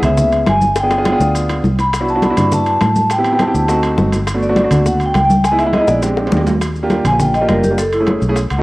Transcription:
0.02 fingered electric bass C#2, grand piano B3 C#4 E4 G#4, vibraphone E5, high conga, low conga, high timbale, maracas
0.17 high bongo, high conga, low conga, maracas
0.32 high conga, high timbale, maracas
0.47 fingered electric bass G1, vibraphone G#5, high bongo, low bongo, high conga, high timbale, low timbale, maracas
0.62 high conga, maracas
0.76 vibraphone G5, high bongo, high conga, high timbale, maracas
0.83 grand piano B3 D4 F4 G#4
0.91 high bongo, high conga, high timbale, maracas
0.98 grand piano B3 D4 F4 G#4
1.05 high bongo, high conga, high timbale, maracas
1.12 grand piano B3 D4 F4 G#4
1.20 fingered electric bass D2, grand piano B3 D4 F4 G#4, low bongo, high conga, maracas
1.35 high conga, high timbale, maracas
1.49 low bongo, high conga, high timbale, maracas
1.64 fingered electric bass C2, low bongo, high conga, maracas
1.79 vibraphone B5, low bongo, high timbale, maracas
1.93 high bongo, high conga, high timbale, maracas
2.00 grand piano B3 D4 E4 F#4
2.08 vibraphone A5, high conga, maracas
2.15 grand piano B3 D4 E4 F#4
2.22 vibraphone B5, high bongo, high conga, high timbale, maracas
2.30 grand piano B3 D4 E4 F#4
2.37 fingered electric bass G2, grand piano B3 D4 E4 F#4, high conga, low conga, high timbale, maracas
2.52 vibraphone A5, high bongo, high conga, low conga, maracas
2.66 high conga, high timbale, maracas
2.81 fingered electric bass A2, high bongo, low bongo, high conga, high timbale, low timbale, maracas
2.95 high conga, maracas
3.10 vibraphone G5, high bongo, high conga, high timbale, maracas
3.18 grand piano B3 C4 E4 G4
3.24 high conga, high timbale, maracas
3.32 grand piano B3 C4 E4 G4
3.39 vibraphone A5, high bongo, high conga, high timbale, maracas
3.47 grand piano B3 C4 E4 G4
3.54 fingered electric bass D2, grand piano B3 C4 E4 G4, high bongo, high conga, maracas
3.68 grand piano A3 C4 D#4 F#4, high bongo, high conga, high timbale, maracas
3.83 high bongo, high conga, high timbale, maracas
3.98 fingered electric bass G1, high bongo, low bongo, high conga, maracas
4.12 high bongo, high conga, high timbale, maracas
4.27 high bongo, high conga, high timbale, maracas
4.34 grand piano A3 B3 D4 F#4
4.42 vibraphone D5, high conga, maracas
4.49 grand piano A3 B3 D4 F#4
4.56 high bongo, high conga, high timbale, maracas
4.64 grand piano A3 B3 D4 F#4
4.71 fingered electric bass D2, grand piano A3 B3 D4 F#4, high conga, low conga, high timbale, maracas
4.85 vibraphone F#5, high bongo, high conga, low conga, maracas
5.00 high conga, high timbale, maracas
5.06 vibraphone G5
5.14 fingered electric bass C#2, high bongo, low bongo, high conga, high timbale, maracas
5.25 vibraphone G5
5.30 high conga, maracas
5.44 vibraphone G#5, high bongo, high conga, high timbale, maracas
5.51 grand piano G#3 B3 D#4 E4
5.59 vibraphone E5, high conga, high timbale, maracas
5.66 grand piano G#3 B3 D#4 E4
5.73 vibraphone D#5, high bongo, high conga, high timbale, maracas
5.80 grand piano G#3 B3 D#4 E4
5.87 fingered electric bass A#1, grand piano G#3 B3 D#4 E4, vibraphone D5, high bongo, high conga, maracas
6.02 grand piano G#3 C4 D4 G4, high bongo, high conga, high timbale, maracas
6.17 high bongo, high conga, high timbale, maracas
6.27 high timbale
6.32 fingered electric bass D#2, low bongo, high conga, maracas
6.37 low timbale
6.46 low bongo, high conga, low timbale, maracas
6.61 high bongo, high conga, high timbale, maracas
6.76 high conga, maracas
6.83 grand piano A#3 D4 F4 G4
6.90 high bongo, high conga, high timbale, maracas
7.04 fingered electric bass A#1, vibraphone G#5, high conga, low conga, high timbale, maracas
7.12 grand piano A#3 D4 F4 G4
7.19 vibraphone G5, high bongo, high conga, low conga, maracas
7.34 vibraphone D#5, high conga, high timbale, maracas
7.41 grand piano A#3 D4 F4 G4
7.49 fingered electric bass F#1, vibraphone A#4, high bongo, low bongo, high conga, high timbale, low timbale, maracas
7.63 vibraphone G4, high conga, maracas
7.70 grand piano A#3 D4 F4 G4
7.78 vibraphone A4, high bongo, high conga, high timbale, maracas
7.93 vibraphone E4, high conga, high timbale, maracas
8.00 grand piano A3 C#4 E4 G#4
8.07 high bongo, high conga, high timbale, maracas
8.22 fingered electric bass B1, high bongo, high conga, maracas
8.29 grand piano A3 C#4 E4 G#4
8.36 high bongo, high conga, high timbale, maracas
8.50 fingered electric bass C#2, vibraphone F#5, high bongo, high conga, high timbale, maracas
8.58 grand piano A3 C#4 D#4 F#4

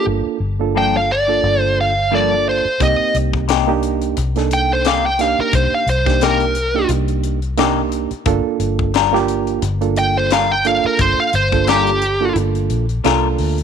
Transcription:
Already playing: reed electric piano A#3 D4 F4 A4
0.07 fingered electric bass G1
0.26 muted fingered electric bass stroke
0.40 fingered electric bass G1
0.60 reed electric piano A#3 D4 F4 A4
0.75 clean electric guitar G2 F3 A#3 D4, lead electric guitar G5
0.97 lead electric guitar F5
1.12 lead electric guitar D5
1.28 reed electric piano A#3 D4 F4 A4
1.43 fingered electric bass G1
1.61 lead electric guitar C5
1.81 lead electric guitar F5
2.11 clean electric guitar G2 F3 A#3 D4, reed electric piano A#3 D4 F4 A4
2.15 lead electric guitar D5
2.49 lead electric guitar C5
2.65 muted fingered electric bass stroke
2.80 fingered electric bass C2, reed electric piano A#3 C4 D#4 G4, lead electric guitar D#5, kick, closed hi-hat
3.15 fingered electric bass C2, closed hi-hat
3.33 kick
3.48 clean electric guitar C3 A#3 D#4 G4, snare, closed hi-hat
3.67 reed electric piano A#3 D4 D#4 G4
3.83 closed hi-hat
4.02 closed hi-hat
4.17 fingered electric bass C2, closed hi-hat
4.36 reed electric piano A#3 D4 D#4 A4, snare, closed hi-hat
4.51 lead electric guitar G5, closed hi-hat
4.73 lead electric guitar C5
4.85 clean electric guitar C3 A#3 D#4 G4, lead electric guitar F5, snare, closed hi-hat
5.06 lead electric guitar G5
5.19 reed electric piano A#3 D4 D#4 G4, lead electric guitar F5, snare, closed hi-hat
5.39 lead electric guitar A#4, muted fingered electric bass stroke
5.53 fingered electric bass C2, lead electric guitar C5, kick, closed hi-hat
5.72 lead electric guitar F5, muted fingered electric bass stroke
5.87 fingered electric bass C2, lead electric guitar C5, closed hi-hat
6.06 reed electric piano A#3 D4 D#4 G4, kick, snare, closed hi-hat
6.21 clean electric guitar C3 A#3 D#4 G4, lead electric guitar A#4, snare, closed hi-hat
6.40 closed hi-hat
6.55 closed hi-hat
6.75 reed electric piano A#3 D4 D#4 G4
6.89 fingered electric bass C2, closed hi-hat
7.08 closed hi-hat
7.24 closed hi-hat
7.42 closed hi-hat
7.57 clean electric guitar C3 A#3 D#4 G4, reed electric piano A#3 D4 D#4 G4, snare, closed hi-hat
7.92 closed hi-hat
8.11 muted fingered electric bass stroke, closed hi-hat
8.26 fingered electric bass G1, reed electric piano A#3 D4 F4 A4, kick, closed hi-hat
8.59 fingered electric bass G1, closed hi-hat
8.79 kick
8.94 clean electric guitar G3 D4 F4 A#4, snare, closed hi-hat
9.13 reed electric piano A#3 D4 F4 G4, snare
9.28 closed hi-hat
9.47 closed hi-hat
9.62 fingered electric bass G1, closed hi-hat
9.81 reed electric piano A#3 D4 F4 A4, closed hi-hat
9.96 lead electric guitar G5, closed hi-hat
10.18 lead electric guitar C5
10.31 clean electric guitar G3 D4 F4 A#4, lead electric guitar F5, snare, closed hi-hat
10.52 lead electric guitar G5
10.65 reed electric piano A#3 D4 F4 A4, lead electric guitar F5, closed hi-hat
10.84 lead electric guitar A#4, muted fingered electric bass stroke
10.99 fingered electric bass G1, lead electric guitar C5, kick, closed hi-hat
11.18 lead electric guitar F5, muted fingered electric bass stroke
11.33 fingered electric bass G1, lead electric guitar C5, closed hi-hat
11.52 reed electric piano A#3 D4 F4 A4, kick, closed hi-hat
11.67 clean electric guitar G3 D4 F4 A#4, lead electric guitar G4, snare, closed hi-hat
11.87 closed hi-hat
12.02 closed hi-hat
12.20 reed electric piano A#3 D4 F4 A4
12.35 fingered electric bass G1, closed hi-hat
12.55 closed hi-hat
12.70 fingered electric bass A#1, closed hi-hat
12.89 closed hi-hat
13.04 fingered electric bass C2, clean electric guitar G3 D4 F4 A#4, reed electric piano A#3 D4 F4 A4, snare, closed hi-hat
13.38 fingered electric bass D2, open hi-hat
13.58 closed hi-hat

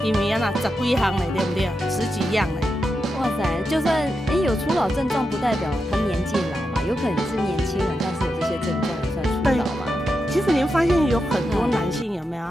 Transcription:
Already playing: picked electric bass G1, clean electric guitar D4 B4, upright piano D5
0.14 picked electric bass G1, clean electric guitar D4 B4, upright piano D5, kick, closed hi-hat
0.35 picked electric bass G1, clean electric guitar C#4 A4, closed hi-hat
0.55 picked electric bass F#1, clean electric guitar D4 A4, upright piano B4, snare, closed hi-hat
0.76 picked electric bass F#1, clean electric guitar D4 B4, open hi-hat
0.97 picked electric bass G1, clean electric guitar B3 F#5, upright piano G4, kick, closed hi-hat
1.18 picked electric bass G1, kick, closed hi-hat
1.29 clean electric guitar C#4 A4
1.38 picked electric bass G1, upright piano B4, snare, closed hi-hat
1.59 picked electric bass G1, clean electric guitar D4 B4, kick, closed hi-hat
1.79 picked electric bass G1, clean electric guitar D4 B4, upright piano F#4, closed hi-hat
2.00 picked electric bass G1, clean electric guitar C#4 A4, closed hi-hat
2.20 picked electric bass F#1, clean electric guitar D4 A4, snare, closed hi-hat
2.41 picked electric bass C#2, clean electric guitar D4 B4, kick, closed hi-hat
2.62 picked electric bass D2, clean electric guitar A3 F#4, upright piano A4, kick, closed hi-hat
2.83 picked electric bass D2, upright piano B4, kick, closed hi-hat
2.94 clean electric guitar C#4 A4
3.03 picked electric bass D2, snare, closed hi-hat
3.24 picked electric bass D2, clean electric guitar D4 B4, upright piano D5, closed hi-hat
3.44 picked electric bass D2, clean electric guitar D4 B4, upright piano D5, kick, closed hi-hat
3.65 picked electric bass D2, clean electric guitar C#4 A4, closed hi-hat
3.85 picked electric bass C#2, clean electric guitar D4 A4, upright piano F#5, snare, closed hi-hat
4.06 picked electric bass C#2, clean electric guitar D4 B4, open hi-hat
4.27 picked electric bass D2, clean electric guitar A3 F#4, upright piano D5, kick, closed hi-hat
4.48 picked electric bass D2, kick, closed hi-hat
4.58 clean electric guitar C#4 A4
4.69 picked electric bass D2, upright piano B4, snare, closed hi-hat
4.89 picked electric bass D2, clean electric guitar D4 B4, kick, closed hi-hat
5.10 picked electric bass D2, clean electric guitar D4 B4, upright piano A4, closed hi-hat
5.30 picked electric bass D2, clean electric guitar C#4 A4, closed hi-hat
5.52 picked electric bass C#2, clean electric guitar D4 A4, snare, closed hi-hat
5.72 picked electric bass D2, clean electric guitar D4 B4, kick, open hi-hat
5.93 picked electric bass E2, clean electric guitar B3 G4, upright piano D5, kick, closed hi-hat
6.14 picked electric bass E2, kick, closed hi-hat
6.24 clean electric guitar C#4 A4
6.34 picked electric bass E2, upright piano C#5, snare, closed hi-hat
6.55 picked electric bass E2, clean electric guitar D4 B4, closed hi-hat
6.75 picked electric bass E2, clean electric guitar D4 B4, upright piano B4, kick, closed hi-hat
6.96 picked electric bass E2, clean electric guitar C#4 A4, closed hi-hat
7.17 picked electric bass D2, clean electric guitar D4 A4, upright piano A4, snare, closed hi-hat
7.30 upright piano A4
7.37 picked electric bass D2, clean electric guitar D4 B4, upright piano G4, open hi-hat
7.58 picked electric bass E2, clean electric guitar B3 F#4, kick, closed hi-hat
7.79 picked electric bass E2, upright piano A4, kick, closed hi-hat
7.90 clean electric guitar B3 G4
8.00 picked electric bass E2, snare, closed hi-hat
8.20 picked electric bass E2, clean electric guitar B3 G4, upright piano B4, kick, closed hi-hat
8.41 picked electric bass E2, clean electric guitar G3 E4, upright piano E5, closed hi-hat
8.62 picked electric bass E2, clean electric guitar A3 F#4, closed hi-hat
8.82 picked electric bass D2, clean electric guitar B3 G4, snare, closed hi-hat
9.03 picked electric bass C#2, clean electric guitar D4 B4, kick, closed hi-hat
9.23 picked electric bass D2, steel-string acoustic guitar D3 A3 B3 F#4, clean electric guitar A3 F#4, upright piano A4, kick, closed hi-hat
9.45 picked electric bass D2, upright piano B4, kick, closed hi-hat
9.55 clean electric guitar C#4 A4
9.65 picked electric bass D2, snare, closed hi-hat
9.75 steel-string acoustic guitar A3 B3 F#4
9.86 picked electric bass D2, steel-string acoustic guitar D3 A3 B3 F#4, clean electric guitar D4 B4, upright piano D5, closed hi-hat
10.06 picked electric bass D2, clean electric guitar D4 B4, upright piano D5, kick, closed hi-hat
10.27 picked electric bass D2, steel-string acoustic guitar D3 A3 B3 F#4, clean electric guitar C#4 A4, closed hi-hat
10.47 picked electric bass C#2, steel-string acoustic guitar D3 A3 B3, clean electric guitar D4 A4, upright piano F#5, snare, closed hi-hat
10.68 picked electric bass C#2, steel-string acoustic guitar D3 A3 B3 F#4, clean electric guitar D4 B4, open hi-hat
10.88 picked electric bass D2, steel-string acoustic guitar D3 A3 B3 F#4, clean electric guitar A3 F#4, upright piano D5, kick, closed hi-hat
11.11 picked electric bass D2, kick, closed hi-hat
11.21 clean electric guitar C#4 A4
11.31 picked electric bass D2, upright piano B4, snare, closed hi-hat
11.41 steel-string acoustic guitar A3 B3 F#4
11.50 picked electric bass D2, steel-string acoustic guitar D3 A3 B3 F#4, clean electric guitar D4 B4, kick, closed hi-hat
11.72 picked electric bass D2, clean electric guitar D4 B4, upright piano A4, closed hi-hat
11.92 picked electric bass D2, steel-string acoustic guitar D3 A3 B3 F#4, clean electric guitar C#4 A4, closed hi-hat

